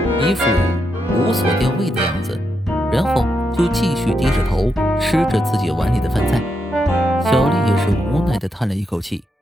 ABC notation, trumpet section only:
X:1
M:4/4
L:1/8
Q:"Swing" 1/4=114
K:Gphr
V:1 name="Trumpet section"
z [_c_def] z3 [A=Bfg] z [=C_B=deg] | [K:Cm] z8 | z8 | z8 |]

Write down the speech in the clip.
一副无所吊位的样子，然后就继续低着头吃着自己碗里的饭菜。小丽也是无奈的叹了一口气，